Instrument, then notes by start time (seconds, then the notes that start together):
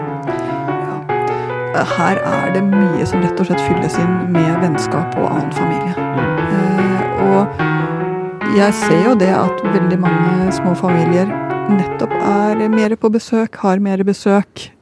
grand piano
Already playing: A4
0.07 C#3
0.27 B2 E4
0.48 C#3
0.68 D3 F#4
1.09 B2 G#4
1.29 A4
1.49 B4
1.90 C#5
2.11 D5
2.32 C#3 C#5
2.72 F3 B4
2.93 F#3
3.12 F3 A4
3.53 C#3 G#4
3.74 B2
3.94 A2 F#4
4.35 C#3 E4
4.55 B2
4.74 A2 F#4
4.96 B2
5.16 C#3
5.36 D3
5.56 C#3 G#4
5.97 C#3 A4
6.17 D#3 B4
6.37 E3 A4
6.58 G#4
6.78 B2 F#4
6.98 G#4
7.18 C#3 A4
7.25 B4
7.32 A4
7.59 D#3 F#4
7.80 E3
8.00 F#3
8.41 G#3
8.62 A3
8.82 G#3 G#4
9.23 F#3 A4
9.44 C5
9.64 E3 A4
10.05 D#3 G#4
10.26 F#4
10.47 C#3 E4
10.88 B2 G#4
11.08 F#4
11.30 C#3 E4
11.50 F#4
11.71 G#4
11.91 A4
12.10 F3 G#4
12.52 A4
12.73 B4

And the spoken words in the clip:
Da. Her er det mye som rett og slett fylles inn med vennskap og annen familie. Eh, og jeg ser jo det at veldig mange små familier nettopp er mer på besøk, har mer besøk.